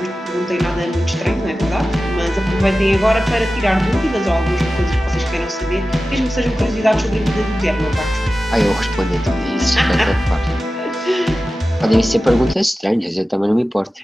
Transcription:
0.00 1.22 G3 medium
0.00 1.23 B3 medium
0.00 1.24 C4 medium
0.00 0.89 E4 medium
0.00 1.24 E4 medium
0.00 1.23 B4 medium
0.00 1.23 E5 medium
0.00 11.89 A5 medium
0.26 ride medium
0.60 0.77 G1 medium
0.60 snare loud
0.60 ride medium
0.80 snare soft
0.93 1.10 E2 medium
0.93 ride medium
1.14 snare medium
1.26 1.46 G3 medium
1.26 1.46 A3 medium
1.26 1.46 C4 medium
1.26 1.47 E4 loud
1.26 3.90 A4 medium
1.26 3.90 G5 medium
1.26 kick loud
1.26 ride medium
1.59 2.58 A1 loud
1.59 3.89 G3 medium
1.59 3.90 A3 medium
1.59 3.90 C4 medium
1.59 3.91 E4 medium
1.59 snare medium
1.59 ride medium
1.80 snare medium
1.93 2.29 G4 loud
1.93 snare loud
1.93 ride medium
2.27 2.60 B4 medium
2.27 ride medium
2.47 snare soft
2.60 3.91 A1 medium
2.60 2.96 C5 loud
2.60 kick loud
2.60 ride medium
2.93 3.63 B4 loud
2.93 kick medium
2.93 ride medium
3.26 snare loud
3.26 open hi-hat medium
3.60 3.96 A4 loud
3.60 ride medium
3.80 snare medium
3.93 4.13 G3 medium
3.93 4.13 B3 medium
3.93 4.13 C4 medium
3.93 4.13 E4 medium
3.93 5.30 G4 loud
3.93 6.57 B4 medium
3.93 6.57 E5 medium
3.93 kick loud
3.93 ride medium
4.26 5.28 C2 loud
4.26 ride medium
4.46 snare medium
4.60 snare loud
4.60 ride medium
4.79 kick medium
4.93 kick medium
4.93 ride medium
5.13 snare medium
5.26 5.44 G1 medium
5.26 6.27 E4 medium
5.26 ride medium
5.59 6.57 G1 loud
5.59 ride medium
5.93 snare loud
5.93 ride medium
6.13 snare soft
6.26 ride medium
6.46 snare medium
6.58 6.79 G3 medium
6.58 6.80 A3 medium
6.58 6.80 C4 medium
6.58 6.80 E4 loud
6.58 9.23 A4 medium
6.58 9.23 G5 medium
6.58 kick loud
6.58 ride medium
6.92 7.90 A1 loud
6.92 9.22 G3 medium
6.92 9.23 A3 medium
6.92 9.23 C4 medium
6.92 9.24 E4 medium
6.92 snare medium
6.92 ride medium
7.13 snare medium
7.26 7.63 G4 medium
7.26 snare loud
7.26 ride medium
7.60 7.94 B4 loud
7.60 ride medium
7.80 snare soft
7.93 9.24 A1 medium
7.93 8.30 C5 loud
7.93 kick loud
7.93 ride medium
8.26 8.96 B4 loud
8.26 kick medium
8.26 ride medium
8.60 snare loud
8.60 open hi-hat medium
8.93 9.23 A4 loud
8.93 ride medium
9.14 snare medium
9.23 9.56 G3 loud
9.23 9.56 B3 loud
9.23 9.30 A4 medium
9.23 11.90 B4 medium
9.23 11.90 E5 medium
9.23 kick loud
9.23 ride medium
9.27 9.57 C4 medium
9.27 9.57 E4 loud
9.27 10.61 G4 loud
9.59 10.57 C2 loud
9.59 11.89 G3 medium
9.59 11.90 B3 medium
9.59 11.90 C4 medium
9.59 11.91 E4 medium
9.59 ride medium
9.80 snare medium
9.93 snare loud
9.93 ride medium
10.12 kick medium
10.26 kick medium
10.26 ride medium
10.47 snare medium
10.60 11.56 E4 medium
10.60 ride medium
10.93 ride medium
11.27 11.44 G1 medium
11.27 snare loud
11.27 ride medium
11.47 snare soft
11.60 11.77 E2 loud
11.60 ride medium
11.80 snare medium
11.93 12.12 G3 loud
11.93 12.13 A3 medium
11.93 12.13 C4 medium
11.93 12.13 E4 loud
11.93 12.54 A4 medium
11.93 12.54 G5 medium
11.93 12.54 A5 medium
11.93 kick loud
11.93 ride medium
12.26 12.54 A1 loud
12.26 12.54 G3 medium
12.26 12.54 A3 medium
12.26 12.54 C4 medium
12.26 12.54 E4 medium
12.26 snare medium
12.26 ride medium
12.47 snare medium

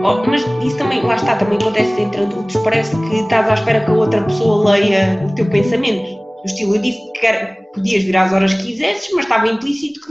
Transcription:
0.00 0.45 B2 medium
0.00 0.64 D3 medium
0.00 0.83 F#3 medium
0.00 2.52 B4 medium
0.00 2.52 F#5 medium
0.00 2.52 A5 medium
0.00 2.51 D6 medium
0.08 1.03 A3 medium
0.08 0.23 B4 medium
0.27 1.22 B3 medium
0.27 0.80 A4 medium
0.46 1.01 B2 medium
0.65 1.21 D3 medium
0.84 1.40 F#3 medium
0.84 0.99 G4 medium
1.03 1.97 B2 medium
1.03 1.18 F#4 loud
1.22 2.15 D3 medium
1.22 1.37 G4 medium
1.41 2.35 F#3 medium
1.41 1.56 A4 medium
1.60 2.55 A3 medium
1.60 1.75 A4 medium
1.79 2.55 B3 loud
1.79 2.51 F#4 medium
1.98 2.55 B2 medium
2.17 2.55 D3 medium
2.36 2.55 F#3 medium
2.55 3.48 A2 loud
2.55 2.70 A4 loud
2.55 5.56 A4 medium
2.55 5.56 E5 medium
2.55 5.56 G5 medium
2.55 5.56 D6 medium
2.74 3.68 D3 medium
2.74 2.89 G4 medium
2.92 3.87 E3 medium
2.92 3.08 E4 medium
3.12 4.07 G3 medium
3.12 3.27 A4 medium
3.31 4.26 A3 loud
3.31 3.84 G4 medium
3.50 4.05 A2 medium
3.69 4.24 D3 medium
3.88 4.44 E3 medium
3.88 4.03 F#4 medium
4.06 5.01 A2 loud
4.06 4.21 E4 loud
4.25 5.19 D3 medium
4.25 4.41 F#4 medium
4.45 5.39 E3 medium
4.45 4.60 G4 medium
4.63 5.59 G3 medium
4.63 4.79 G4 medium
4.83 5.59 A3 loud
4.83 5.55 A4 medium
5.02 5.59 A2 medium
5.20 5.52 D3 medium
5.40 5.59 E3 medium
5.53 9.24 D3 medium
5.57 9.28 F#3 medium
5.57 9.32 A3 medium
5.57 9.30 D4 medium
5.57 9.30 A4 medium
5.57 6.69 B4 medium
5.57 9.30 B4 medium
5.57 9.30 F#5 medium
5.65 9.36 B3 medium

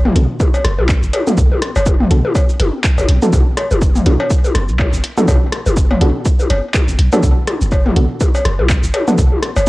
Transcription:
0.00 0.12 F#1 medium
0.05 mid tom loud
0.05 high tom soft
0.16 0.26 B1 medium
0.16 0.24 B3 medium
0.16 0.24 D4 medium
0.16 0.24 F#4 medium
0.16 0.24 A4 medium
0.16 closed hi-hat loud
0.40 kick loud
0.40 high tom soft
0.40 cabasa medium
0.54 cowbell medium
0.54 cabasa soft
0.65 0.80 F#1 loud
0.65 cross-stick medium
0.65 closed hi-hat medium
0.79 0.96 B1 loud
0.79 high tom soft
0.89 kick loud
0.89 clap loud
0.89 cabasa medium
1.03 1.11 F#1 medium
1.03 cabasa soft
1.13 closed hi-hat medium
1.13 high tom soft
1.13 cowbell medium
1.27 1.33 B3 medium
1.27 1.33 D4 medium
1.27 1.33 F#4 medium
1.27 1.33 A4 loud
1.27 mid tom medium
1.27 cabasa soft
1.38 1.48 B1 loud
1.38 kick loud
1.38 cabasa medium
1.52 high tom soft
1.62 cross-stick medium
1.62 closed hi-hat medium
1.76 2.07 F#1 medium
1.76 cowbell medium
1.76 cabasa soft
1.86 kick loud
1.86 high tom soft
1.86 cabasa medium
2.00 mid tom loud
2.11 2.21 B1 loud
2.11 2.19 B3 medium
2.11 2.19 D4 medium
2.11 2.19 F#4 medium
2.11 2.19 A4 medium
2.11 closed hi-hat loud
2.25 high tom soft
2.35 kick loud
2.35 cowbell medium
2.35 cabasa medium
2.49 cabasa soft
2.60 2.70 F#1 loud
2.60 closed hi-hat loud
2.60 high tom soft
2.84 kick loud
2.84 clap loud
2.84 cabasa medium
2.98 3.06 F#1 medium
2.98 high tom soft
2.98 cowbell medium
2.98 cabasa soft
3.08 3.19 B1 loud
3.08 closed hi-hat loud
3.22 3.28 B3 medium
3.22 3.28 D4 medium
3.22 3.28 F#4 medium
3.22 3.28 A4 loud
3.22 mid tom medium
3.22 cabasa soft
3.33 3.43 B1 loud
3.33 kick loud
3.33 high tom soft
3.33 cabasa medium
3.57 cross-stick medium
3.57 closed hi-hat medium
3.57 cowbell medium
3.71 4.02 F#1 medium
3.71 high tom soft
3.71 cabasa soft
3.82 kick loud
3.82 cabasa medium
3.95 mid tom medium
3.95 cabasa soft
4.06 4.16 B1 loud
4.06 4.14 B3 medium
4.06 4.14 D4 medium
4.06 4.14 F#4 medium
4.06 4.14 A4 medium
4.06 closed hi-hat medium
4.06 high tom soft
4.20 cowbell medium
4.30 kick loud
4.30 cabasa medium
4.44 high tom soft
4.44 cabasa soft
4.55 4.70 F#1 medium
4.55 cross-stick medium
4.55 closed hi-hat loud
4.69 4.86 B1 loud
4.69 cabasa soft
4.79 kick loud
4.79 clap loud
4.79 high tom soft
4.79 cowbell medium
4.79 cabasa medium
4.93 5.01 F#1 loud
4.93 cabasa soft
5.04 closed hi-hat medium
5.18 5.23 B3 loud
5.18 5.23 D4 medium
5.18 5.23 F#4 medium
5.18 5.23 A4 loud
5.18 mid tom medium
5.18 high tom soft
5.18 cabasa soft
5.28 5.38 B1 loud
5.28 kick loud
5.28 high tom soft
5.28 cowbell medium
5.28 cabasa medium
5.52 cross-stick medium
5.52 closed hi-hat medium
5.66 5.97 F#1 medium
5.66 high tom soft
5.66 cabasa soft
5.77 kick loud
5.77 cabasa medium
5.91 mid tom medium
5.91 cowbell medium
6.01 6.12 B1 loud
6.01 6.09 B3 medium
6.01 6.09 D4 medium
6.01 6.09 F#4 medium
6.01 6.09 A4 medium
6.01 closed hi-hat medium
6.01 high tom soft
6.26 kick loud
6.26 cabasa medium
6.39 high tom soft
6.39 cabasa soft
6.50 6.60 F#1 loud
6.50 closed hi-hat medium
6.50 cowbell medium
6.74 kick loud
6.74 clap loud
6.74 high tom soft
6.74 cabasa medium
6.88 6.96 F#1 medium
6.88 cabasa soft
6.99 7.09 B1 loud
6.99 closed hi-hat medium
7.13 7.19 B3 medium
7.13 7.19 D4 medium
7.13 7.19 F#4 medium
7.13 7.19 A4 loud
7.13 mid tom medium
7.13 high tom soft
7.13 cowbell medium
7.13 cabasa soft
7.23 7.34 B1 loud
7.23 kick loud
7.23 cabasa medium
7.47 cross-stick medium
7.47 closed hi-hat medium
7.47 high tom soft
7.61 7.92 F#1 medium
7.61 cabasa soft
7.72 kick loud
7.72 cowbell medium
7.72 cabasa medium
7.86 mid tom medium
7.86 high tom soft
7.96 8.07 B1 medium
7.96 8.04 B3 medium
7.96 8.04 D4 medium
7.96 8.04 F#4 medium
7.96 8.04 A4 medium
7.96 closed hi-hat medium
8.21 kick loud
8.21 high tom soft
8.21 cabasa medium
8.35 cowbell medium
8.35 cabasa soft
8.45 8.61 F#1 loud
8.45 cross-stick medium
8.45 closed hi-hat medium
8.59 8.76 B1 loud
8.59 high tom soft
8.69 kick loud
8.69 clap loud
8.69 cabasa medium
8.83 8.91 F#1 medium
8.83 cabasa soft
8.94 closed hi-hat medium
8.94 high tom soft
8.94 cowbell medium
9.08 9.14 B3 loud
9.08 9.14 D4 medium
9.08 9.14 F#4 medium
9.08 9.14 A4 loud
9.08 mid tom medium
9.08 cabasa soft
9.18 9.29 B1 loud
9.18 kick loud
9.18 cabasa medium
9.32 high tom soft
9.43 cross-stick medium
9.43 closed hi-hat medium
9.56 9.69 F#1 medium
9.56 cowbell medium
9.56 cabasa soft

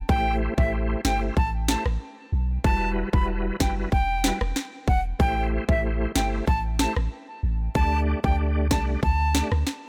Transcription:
0.09 0.48 A1 loud
0.09 0.54 A3 medium
0.09 0.54 E4 medium
0.09 0.54 G4 medium
0.09 0.54 C5 loud
0.09 0.34 G5 loud
0.09 kick loud
0.57 0.96 A1 loud
0.57 1.01 A3 medium
0.57 1.01 E4 medium
0.57 1.01 G4 medium
0.57 1.01 C5 medium
0.57 0.69 E5 medium
0.57 kick medium
1.05 1.31 G1 medium
1.05 1.34 A3 medium
1.05 1.34 E4 medium
1.05 1.35 G4 medium
1.05 1.35 C5 medium
1.05 1.18 G5 medium
1.05 snare loud
1.37 1.76 A1 loud
1.37 1.50 A5 medium
1.37 kick medium
1.68 1.84 A3 medium
1.68 1.84 E4 medium
1.68 1.84 G4 medium
1.68 1.84 C5 medium
1.68 1.82 A5 medium
1.68 snare loud
1.86 1.98 A1 medium
1.86 cross-stick medium
2.32 2.58 B1 medium
2.64 3.04 E1 loud
2.64 3.09 G3 medium
2.64 3.09 E4 medium
2.64 3.09 F#4 medium
2.64 3.09 B4 loud
2.64 2.89 A5 loud
2.64 kick loud
3.13 3.51 E1 loud
3.13 3.56 G3 medium
3.13 3.56 E4 medium
3.13 3.57 F#4 medium
3.13 3.57 B4 medium
3.13 3.25 B5 medium
3.13 kick medium
3.60 3.86 F#1 loud
3.60 3.89 G3 medium
3.60 3.90 E4 medium
3.60 3.90 F#4 medium
3.60 3.90 B4 medium
3.60 3.73 G5 medium
3.60 kick medium
3.60 snare loud
3.92 4.31 E1 loud
3.92 4.38 G5 medium
3.92 kick medium
4.24 4.39 G3 medium
4.24 4.39 E4 medium
4.24 4.39 F#4 medium
4.24 4.39 B4 medium
4.24 snare loud
4.41 4.53 E1 medium
4.41 cross-stick loud
4.56 snare medium
4.88 5.13 E1 medium
4.88 5.01 F#5 medium
4.88 kick medium
5.19 5.59 A1 loud
5.19 5.64 A3 medium
5.19 5.64 E4 medium
5.19 5.64 G4 medium
5.19 5.65 C5 loud
5.19 5.44 G5 loud
5.19 kick loud
5.68 6.06 A1 loud
5.68 6.12 A3 medium
5.68 6.12 E4 medium
5.68 6.12 G4 medium
5.68 6.12 C5 medium
5.68 5.80 E5 medium
5.68 kick medium
6.15 6.41 G1 medium
6.15 6.45 A3 medium
6.15 6.45 E4 medium
6.15 6.45 G4 medium
6.15 6.45 C5 medium
6.15 6.28 G5 medium
6.15 snare loud
6.47 6.87 A1 loud
6.47 6.60 A5 medium
6.47 kick medium
6.79 6.95 A3 medium
6.79 6.95 E4 medium
6.79 6.95 G4 medium
6.79 6.95 C5 medium
6.79 6.92 A5 medium
6.79 snare loud
6.96 7.08 A1 medium
6.96 cross-stick medium
7.43 7.69 A1 medium
7.75 8.14 D2 loud
7.75 8.20 A3 medium
7.75 8.20 D4 medium
7.75 8.20 G4 medium
7.75 8.20 D5 loud
7.75 8.00 A5 loud
7.75 kick loud
8.24 8.73 D2 loud
8.24 8.67 A3 medium
8.24 8.67 D4 medium
8.24 8.67 G4 medium
8.24 8.68 D5 medium
8.24 8.35 G5 medium
8.24 kick medium
8.71 8.97 C2 medium
8.71 9.00 A3 medium
8.71 9.00 D4 medium
8.71 9.00 G4 medium
8.71 9.01 D5 medium
8.71 8.84 A5 medium
8.71 kick medium
8.71 snare loud
9.03 9.42 D2 loud
9.03 9.49 A5 medium
9.03 kick medium
9.35 9.50 A3 medium
9.35 9.50 D4 medium
9.35 9.50 G4 medium
9.35 9.50 D5 medium
9.35 snare loud
9.52 9.64 D2 medium
9.52 cross-stick medium
9.67 snare medium

